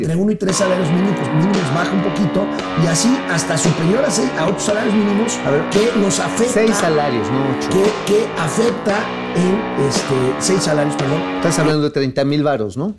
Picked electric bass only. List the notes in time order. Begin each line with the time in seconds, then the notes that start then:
0.49 B1
1.54 D2
2.59 F#2
3.65 D2
4.69 B1
5.75 F#2
6.79 D2
7.84 A1
8.89 B1
9.94 D2
10.99 F#2